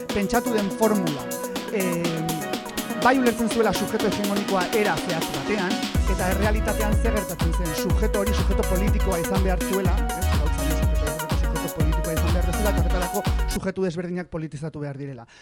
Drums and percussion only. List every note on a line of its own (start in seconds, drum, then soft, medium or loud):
0.09 kick loud
0.09 snare medium
0.09 closed hi-hat medium
0.09 shaker soft
0.22 closed hi-hat soft
0.22 shaker soft
0.34 cross-stick medium
0.34 open hi-hat loud
0.34 shaker medium
0.46 closed hi-hat medium
0.46 shaker soft
0.58 kick loud
0.58 snare medium
0.58 closed hi-hat medium
0.58 shaker soft
0.70 closed hi-hat soft
0.70 shaker soft
0.83 open hi-hat loud
0.83 shaker medium
0.95 closed hi-hat medium
0.95 shaker soft
1.07 kick loud
1.07 snare medium
1.07 closed hi-hat medium
1.07 shaker soft
1.19 closed hi-hat soft
1.19 shaker soft
1.31 open hi-hat loud
1.31 shaker medium
1.44 closed hi-hat medium
1.44 shaker soft
1.56 kick loud
1.56 snare medium
1.56 closed hi-hat medium
1.56 shaker soft
1.68 cross-stick medium
1.68 closed hi-hat soft
1.68 shaker soft
1.80 open hi-hat loud
1.80 shaker medium
1.92 closed hi-hat medium
1.92 shaker soft
2.04 kick loud
2.04 snare medium
2.04 closed hi-hat soft
2.04 shaker soft
2.17 closed hi-hat soft
2.17 shaker soft
2.29 snare medium
2.29 open hi-hat loud
2.29 shaker medium
2.41 closed hi-hat medium
2.41 shaker soft
2.53 kick loud
2.53 snare medium
2.53 closed hi-hat medium
2.53 shaker soft
2.65 closed hi-hat soft
2.65 shaker soft
2.78 snare medium
2.78 open hi-hat loud
2.78 shaker medium
2.90 closed hi-hat medium
2.90 shaker soft
3.02 kick loud
3.02 snare medium
3.02 closed hi-hat medium
3.02 shaker soft
3.14 closed hi-hat soft
3.14 shaker soft
3.26 snare medium
3.26 open hi-hat loud
3.26 shaker medium
3.39 closed hi-hat medium
3.39 shaker soft
3.51 kick loud
3.51 snare medium
3.51 closed hi-hat medium
3.51 shaker soft
3.63 closed hi-hat soft
3.63 shaker soft
3.75 snare medium
3.75 open hi-hat loud
3.75 shaker medium
3.87 closed hi-hat medium
3.87 shaker soft
4.00 kick loud
4.00 snare medium
4.00 closed hi-hat soft
4.00 shaker soft
4.12 snare medium
4.12 closed hi-hat soft
4.12 shaker soft
4.24 snare loud
4.24 open hi-hat loud
4.24 shaker medium
4.36 snare medium
4.36 closed hi-hat medium
4.36 shaker soft
4.48 kick loud
4.48 snare medium
4.48 closed hi-hat soft
4.48 shaker soft
4.61 snare medium
4.61 closed hi-hat soft
4.61 shaker soft
4.73 snare loud
4.73 open hi-hat loud
4.73 shaker medium
4.85 snare medium
4.85 closed hi-hat medium
4.85 shaker soft
4.97 kick loud
4.97 snare loud
4.97 closed hi-hat medium
4.97 shaker soft
5.09 snare medium
5.09 closed hi-hat soft
5.09 shaker soft
5.22 snare loud
5.22 open hi-hat loud
5.22 shaker medium
5.34 snare medium
5.34 closed hi-hat soft
5.34 shaker soft
5.58 snare medium
5.70 snare medium
5.83 snare medium
5.95 kick loud
5.95 closed hi-hat medium
5.95 crash loud
5.95 shaker medium
6.07 closed hi-hat soft
6.07 shaker soft
6.19 cross-stick medium
6.19 open hi-hat loud
6.31 closed hi-hat medium
6.31 shaker medium
6.43 kick loud
6.43 clap loud
6.43 closed hi-hat medium
6.43 shaker medium
6.56 closed hi-hat soft
6.56 shaker soft
6.68 open hi-hat loud
6.80 closed hi-hat medium
6.80 shaker medium
6.92 kick loud
6.92 closed hi-hat medium
6.92 shaker medium
7.05 closed hi-hat soft
7.05 shaker soft
7.17 open hi-hat loud
7.29 closed hi-hat medium
7.29 shaker medium
7.41 kick loud
7.41 clap loud
7.41 closed hi-hat medium
7.41 shaker medium
7.53 cross-stick medium
7.53 closed hi-hat soft
7.53 shaker soft
7.65 open hi-hat loud
7.78 closed hi-hat medium
7.78 shaker medium
7.90 kick loud
7.90 closed hi-hat medium
7.90 shaker medium
8.02 closed hi-hat soft
8.02 shaker soft
8.14 cross-stick medium
8.14 open hi-hat loud
8.26 closed hi-hat medium
8.26 shaker medium
8.38 kick loud
8.38 clap loud
8.38 closed hi-hat medium
8.38 shaker medium
8.51 closed hi-hat soft
8.51 shaker soft
8.63 open hi-hat loud
8.75 closed hi-hat medium
8.75 shaker medium
8.87 kick loud
8.87 closed hi-hat medium
8.87 shaker medium
9.00 closed hi-hat soft
9.00 shaker soft
9.12 clap soft
9.12 open hi-hat loud
9.24 closed hi-hat medium
9.24 shaker medium
9.36 kick loud
9.36 clap loud
9.36 closed hi-hat medium
9.36 shaker medium
9.48 cross-stick medium
9.48 closed hi-hat soft
9.48 shaker soft
9.61 open hi-hat loud
9.73 closed hi-hat medium
9.73 shaker medium
9.85 kick loud
9.85 closed hi-hat medium
9.85 shaker medium
9.97 closed hi-hat soft
9.97 shaker soft
10.09 cross-stick medium
10.09 open hi-hat loud
10.22 closed hi-hat medium
10.22 shaker medium
10.33 kick loud
10.33 clap loud
10.33 closed hi-hat medium
10.33 shaker medium
10.46 closed hi-hat soft
10.46 shaker soft
10.58 open hi-hat loud
10.70 closed hi-hat medium
10.70 shaker medium
10.82 kick loud
10.82 closed hi-hat medium
10.82 shaker medium
10.95 closed hi-hat soft
10.95 shaker soft
11.07 open hi-hat loud
11.19 closed hi-hat soft
11.19 shaker medium
11.31 kick loud
11.31 clap loud
11.31 closed hi-hat medium
11.31 shaker medium
11.43 cross-stick medium
11.43 closed hi-hat soft
11.43 shaker soft
11.56 open hi-hat loud
11.68 closed hi-hat medium
11.68 shaker medium
11.80 kick loud
11.80 closed hi-hat medium
11.80 shaker medium
11.92 closed hi-hat soft
11.92 shaker soft
12.04 cross-stick medium
12.04 open hi-hat loud
12.17 closed hi-hat medium
12.17 shaker medium
12.28 kick loud
12.28 clap loud
12.28 closed hi-hat soft
12.28 shaker medium
12.41 closed hi-hat soft
12.41 shaker soft
12.53 open hi-hat loud
12.65 closed hi-hat medium
12.65 shaker medium
12.78 kick loud
12.78 closed hi-hat medium
12.78 shaker medium
12.90 closed hi-hat soft
12.90 shaker soft
13.02 clap soft
13.02 open hi-hat loud
13.14 closed hi-hat medium
13.14 shaker medium
13.26 kick loud
13.26 clap loud
13.26 closed hi-hat soft
13.26 shaker medium
13.39 cross-stick medium
13.39 closed hi-hat soft
13.39 shaker soft
13.51 open hi-hat loud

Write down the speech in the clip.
Pentsatu den formula, e, bai ulertzen zuela sujeto hegemonikoa era zehatz batean, eta errealitatean ze gertatzen zen sujeto hori sujeto politikoa izan behar zuela, ez, iraultzaren sujetoa izateko sujeto politikoa izan behar dezuela, eta horretarako sujetu desberdinak politizatu behar direla.